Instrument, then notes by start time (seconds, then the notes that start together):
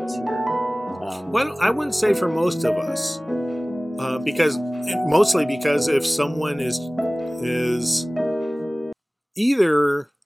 grand piano
Already playing: D#2 F#4 B4 C#5 F#5
0.09 B2
0.27 A4 A5
0.47 D#3 B4 B5
0.87 F#2
1.26 C#3
1.66 F#3
2.05 A2 B3 E4 B4
2.46 E3
2.65 D#4 D#5
2.85 A2 C#4 C#5
3.28 B2 B3 E4 G#4 B4
3.67 G#3
4.09 B2
4.51 B2
4.93 F#3 F#5
5.14 E5
5.35 B2 D#5
5.75 E2 B3 E4 G#4 B4
6.17 E3
6.57 B2
6.97 E2 E4 B4 E5
7.01 A4
7.39 E3
7.80 B2
8.16 D#2 D#4 G4 A#4 D#5
8.58 D#3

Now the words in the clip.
us here um, well i wouldn't say for most of us uh, because mostly because if someone is is either